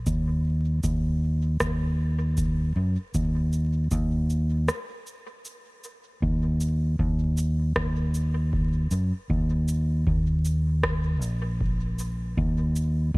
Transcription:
0.07 0.81 D#2 medium
0.07 kick medium
0.07 cabasa soft
0.83 1.57 D#2 medium
0.83 kick loud
0.83 cabasa soft
1.60 2.73 D#2 medium
1.60 kick medium
1.60 cross-stick medium
1.60 cabasa soft
2.37 kick medium
2.37 cabasa soft
2.76 2.96 F#2 medium
3.14 3.88 D#2 loud
3.14 kick medium
3.14 cabasa soft
3.53 cabasa soft
3.91 4.68 D#2 loud
3.91 kick loud
3.91 cabasa medium
4.30 cabasa soft
4.68 cross-stick medium
4.68 cabasa medium
5.07 cabasa soft
5.45 cabasa medium
5.84 cabasa soft
6.22 6.96 D#2 loud
6.22 kick loud
6.61 cabasa medium
6.99 7.73 D#2 loud
6.99 kick loud
7.38 cabasa medium
7.76 8.88 D#2 loud
7.76 kick loud
7.76 cross-stick medium
8.14 cabasa medium
8.53 kick loud
8.91 9.11 F#2 medium
8.91 cabasa medium
9.30 10.04 D#2 loud
9.30 kick loud
9.68 cabasa medium
10.07 11.22 D#2 loud
10.07 kick loud
10.45 cabasa medium
10.83 kick loud
10.83 cross-stick loud
11.22 12.34 A#1 medium
11.22 cabasa medium
11.61 kick loud
11.99 cabasa medium
12.37 13.11 D#2 loud
12.37 kick loud
12.76 cabasa medium
13.14 13.18 D#2 loud
13.14 kick loud

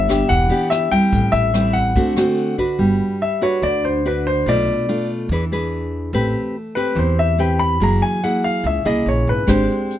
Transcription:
0.00 0.26 G1 medium
0.00 0.28 G3 medium
0.00 0.30 E5 medium
0.09 0.47 B3 medium
0.09 0.47 D4 medium
0.09 0.48 G4 medium
0.09 kick soft
0.09 cross-stick medium
0.09 closed hi-hat soft
0.29 0.49 E1 medium
0.29 0.91 E3 medium
0.29 0.68 F#5 medium
0.29 kick medium
0.29 closed hi-hat medium
0.50 0.88 B3 medium
0.50 0.89 D4 medium
0.50 0.89 G4 medium
0.50 closed hi-hat soft
0.70 0.92 E5 medium
0.70 cross-stick medium
0.70 closed hi-hat soft
0.92 1.51 G3 medium
0.92 1.51 C4 medium
0.92 1.51 E4 medium
0.92 1.35 G5 medium
0.92 kick soft
0.92 closed hi-hat soft
1.12 1.32 A1 medium
1.12 1.94 A2 medium
1.12 kick medium
1.12 closed hi-hat medium
1.32 1.92 A1 medium
1.32 1.76 E5 medium
1.32 closed hi-hat soft
1.54 1.94 G3 soft
1.54 1.95 C4 medium
1.54 1.95 E4 medium
1.54 cross-stick medium
1.54 closed hi-hat soft
1.73 2.54 F#5 medium
1.73 kick soft
1.73 closed hi-hat soft
1.95 2.15 D2 medium
1.95 2.78 D3 medium
1.95 2.14 A3 medium
1.95 2.14 C4 soft
1.95 2.14 F#4 medium
1.95 kick medium
1.95 closed hi-hat medium
2.16 2.56 A3 medium
2.16 2.56 C4 medium
2.16 2.56 F#4 medium
2.16 cross-stick medium
2.16 closed hi-hat soft
2.38 closed hi-hat soft
2.58 3.19 D4 medium
2.58 3.20 F#4 medium
2.58 3.20 B4 medium
2.58 kick soft
2.58 closed hi-hat soft
2.79 2.99 G1 medium
2.79 3.61 G3 medium
3.22 3.42 E5 medium
3.41 4.01 D4 medium
3.41 4.02 F#4 medium
3.41 4.02 B4 medium
3.41 3.63 C#5 medium
3.62 4.42 D2 medium
3.62 4.44 D3 medium
3.62 3.84 D5 medium
3.85 4.05 C5 medium
4.05 4.45 D4 medium
4.05 4.45 F#4 soft
4.05 4.46 B4 medium
4.05 4.26 B4 medium
4.27 4.47 C5 medium
4.46 4.66 B1 medium
4.46 5.29 B2 medium
4.46 4.86 A3 soft
4.46 4.86 D4 medium
4.46 4.86 F4 medium
4.46 5.06 D5 medium
4.89 5.29 A3 medium
4.89 5.29 D4 soft
4.89 5.29 F4 medium
5.29 6.09 E2 medium
5.29 6.12 E3 medium
5.29 5.43 D4 soft
5.29 5.43 G#4 medium
5.29 5.44 B4 medium
5.52 6.11 D4 medium
5.52 6.11 G#4 medium
5.52 6.11 B4 medium
6.13 6.33 A1 medium
6.13 6.95 A3 medium
6.13 6.55 C4 soft
6.13 6.55 G4 medium
6.13 6.55 B4 medium
6.75 7.36 C4 medium
6.75 7.36 G4 soft
6.75 6.96 B4 medium
6.75 7.36 B4 medium
6.95 7.76 E2 medium
6.95 7.78 E3 soft
6.95 7.18 C5 medium
7.19 7.39 E5 medium
7.38 7.79 C4 medium
7.38 7.79 G4 soft
7.38 7.79 B4 medium
7.38 7.60 G5 medium
7.59 7.80 B5 medium
7.80 8.00 F#1 medium
7.80 8.62 F#3 medium
7.80 8.19 A#3 medium
7.80 8.20 E4 medium
7.80 8.20 G#4 medium
7.80 8.02 A#5 medium
8.02 8.22 G#5 medium
8.23 8.82 A#3 soft
8.23 8.83 E4 medium
8.23 8.83 G#4 medium
8.23 8.43 F#5 medium
8.44 8.64 F5 medium
8.64 8.83 C#2 medium
8.64 9.46 C#3 medium
8.64 8.86 E5 medium
8.85 9.04 C2 medium
8.85 9.45 A#3 medium
8.85 9.45 E4 medium
8.85 9.45 G#4 medium
8.85 9.06 D#5 medium
9.06 9.25 A#1 medium
9.06 9.28 C#5 medium
9.27 9.46 G#1 medium
9.27 9.48 B4 medium
9.47 9.67 G#1 medium
9.47 10.00 G#3 medium
9.47 10.00 C4 medium
9.47 10.00 D4 medium
9.47 10.00 G4 medium
9.47 10.00 C5 medium
9.47 kick medium
9.47 cross-stick medium
9.47 closed hi-hat soft
9.69 closed hi-hat soft
9.90 closed hi-hat soft

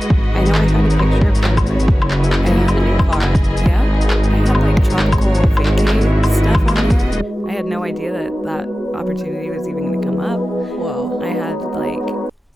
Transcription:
0.00 1.88 G#3 medium
0.00 0.11 E4 medium
0.00 2.60 F#4 medium
0.00 5.44 B4 medium
0.00 0.83 D#5 medium
0.00 shaker soft
0.10 0.98 G#1 loud
0.10 kick loud
0.28 1.88 D#4 medium
0.46 1.89 A#4 medium
0.46 shaker medium
0.55 clap medium
0.68 shaker soft
0.83 2.61 C#5 medium
0.90 shaker medium
0.99 1.33 G#1 medium
0.99 low woodblock soft
1.21 kick medium
1.35 1.90 G#1 loud
1.35 shaker medium
1.44 clap loud
1.57 kick medium
1.57 low woodblock soft
1.57 shaker soft
1.66 shaker soft
1.80 shaker soft
1.88 2.66 F#1 medium
1.88 3.66 F#3 medium
1.88 kick loud
2.00 3.66 E4 medium
2.00 low woodblock soft
2.10 4.38 D#5 medium
2.10 clap medium
2.24 shaker medium
2.33 clap medium
2.46 shaker soft
2.68 3.65 F#1 medium
2.68 4.38 G#4 medium
2.68 low woodblock soft
2.68 shaker medium
2.99 kick loud
2.99 low woodblock medium
3.13 low woodblock medium
3.13 shaker medium
3.21 clap loud
3.35 kick medium
3.35 shaker soft
3.44 shaker soft
3.57 shaker medium
3.66 4.54 G#1 loud
3.66 8.99 G#3 medium
3.66 kick loud
3.77 5.44 D#4 medium
4.01 shaker soft
4.10 clap loud
4.24 shaker soft
4.29 9.71 F#4 medium
4.46 5.44 A#4 medium
4.46 6.16 C#5 medium
4.46 shaker medium
4.54 4.88 G#1 medium
4.54 low woodblock soft
4.77 kick loud
4.90 5.42 G#1 loud
4.90 shaker medium
4.99 clap medium
5.12 kick medium
5.12 low woodblock medium
5.12 shaker soft
5.21 shaker soft
5.35 shaker medium
5.44 6.22 G#1 medium
5.44 kick loud
5.57 low woodblock medium
5.66 clap medium
5.79 shaker medium
5.88 7.21 E4 medium
5.88 clap loud
6.01 shaker soft
6.23 6.54 G#1 medium
6.23 12.30 B4 medium
6.23 7.93 D#5 medium
6.23 low woodblock soft
6.23 shaker medium
6.55 7.00 G#1 medium
6.55 kick loud
6.55 low woodblock medium
6.68 low woodblock medium
6.68 shaker medium
6.77 clap loud
6.90 kick loud
6.90 shaker soft
6.99 7.20 D#1 medium
6.99 shaker soft
7.12 shaker medium
7.21 12.30 B3 medium
7.21 12.30 B4 medium
7.44 7.52 C#6 medium
7.57 7.63 C#6 medium
7.61 8.99 D#4 medium
7.71 8.99 A#5 medium
7.88 cabasa medium
8.03 9.71 C#5 medium
8.33 cabasa medium
8.46 8.69 F#6 medium
8.77 cabasa medium
8.99 10.77 F#3 medium
9.21 9.57 G#6 medium
9.21 cabasa medium
9.44 10.77 E4 medium
9.66 cabasa medium
9.81 11.49 G#4 medium
9.81 11.49 D#5 medium
10.10 cabasa medium
10.55 cabasa medium
10.77 12.30 G#3 medium
11.00 cabasa medium
11.07 12.30 F#4 medium
11.07 12.30 C#5 medium
11.13 12.30 D#4 medium
11.26 12.30 A#5 medium
11.44 cabasa medium
11.88 cabasa medium

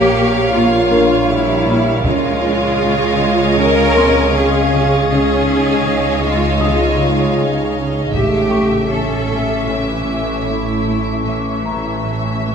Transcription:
0.00 2.01 A#1 medium
0.00 2.02 A#1 medium
0.00 0.51 A#3 medium
0.00 0.51 G4 medium
0.00 2.01 A#4 soft
0.00 2.01 C#5 medium
0.00 2.01 C#5 soft
0.00 2.01 F5 medium
0.16 0.39 A#2 soft
0.54 0.77 A#2 medium
0.54 1.29 A#3 medium
0.54 1.30 F4 medium
0.91 1.15 A#2 soft
0.91 3.15 D4 soft
0.91 3.16 A#4 soft
1.30 1.53 A#2 soft
1.30 2.05 G3 medium
1.30 2.05 E4 medium
1.68 1.90 A#2 soft
2.03 5.08 C#2 medium
2.03 5.10 C#2 medium
2.03 2.27 C#3 medium
2.03 3.59 G#3 medium
2.03 3.59 F4 medium
2.03 5.10 F4 soft
2.03 5.09 G#4 soft
2.03 5.06 C#5 medium
2.03 5.06 D#5 medium
2.03 5.06 F5 medium
2.03 5.06 F5 soft
2.03 7.71 C#6 soft
2.03 5.72 D#6 soft
2.03 5.16 G#6 soft
2.03 taiko soft
2.43 2.66 C#4 soft
2.81 3.04 C#3 soft
3.19 3.43 C#3 soft
3.58 3.81 C#3 medium
3.58 4.33 C#4 medium
3.58 4.33 A#4 medium
3.96 4.19 C#3 soft
3.96 6.20 C4 soft
3.96 6.20 C6 soft
4.35 4.57 C#3 soft
4.35 5.09 C#4 medium
4.35 5.09 G#4 medium
4.72 4.94 C#3 soft
5.09 8.10 C#2 medium
5.09 8.11 C#2 medium
5.09 5.32 C#3 medium
5.09 6.22 C#4 medium
5.09 8.11 D#4 soft
5.09 6.22 G#4 medium
5.09 8.10 G#4 soft
5.09 8.10 C#5 medium
5.09 8.10 D#5 medium
5.09 8.10 D#5 soft
5.09 8.10 F5 medium
5.16 6.19 A6 soft
5.48 5.71 C#4 soft
5.72 6.95 E6 soft
5.86 6.09 C#3 soft
6.24 6.47 C#3 soft
6.24 6.62 G#3 medium
6.24 6.61 F4 medium
6.61 6.85 C#3 medium
6.61 7.37 G#3 soft
6.61 8.86 D#4 soft
6.61 7.36 F4 medium
6.61 8.86 D#6 soft
7.00 7.23 C#3 soft
7.39 7.61 C#3 soft
7.76 7.99 C#3 soft
8.12 11.21 A1 soft
8.12 11.25 A1 medium
8.12 8.37 A2 medium
8.12 8.87 A3 medium
8.12 11.25 C#4 soft
8.12 8.87 G4 medium
8.12 11.25 A4 soft
8.12 11.21 E5 soft
8.12 11.22 E5 soft
8.12 11.93 C#6 soft
8.12 11.93 D6 soft
8.12 taiko soft
8.51 8.75 A3 soft
8.51 10.80 C#6 soft
8.90 9.13 A2 soft
8.90 9.66 C#4 soft
8.90 9.67 A4 soft
9.28 9.51 A2 soft
9.28 11.61 E5 soft
9.66 9.90 A2 soft
9.66 10.46 E3 soft
9.66 10.46 C#4 soft
10.05 10.29 A2 soft
10.45 10.69 A2 soft
10.45 11.25 A3 soft
10.45 11.26 E4 soft
10.85 11.09 A2 soft
11.24 12.54 A1 soft
11.24 12.54 A1 medium
11.24 11.48 A2 soft
11.24 12.54 E3 soft
11.24 12.54 C#4 soft
11.24 12.54 E4 soft
11.24 12.54 E5 soft
11.65 11.89 A3 soft
11.65 12.54 A#5 soft
11.93 12.54 C#6 soft
12.05 12.29 A2 soft
12.46 12.54 A2 soft

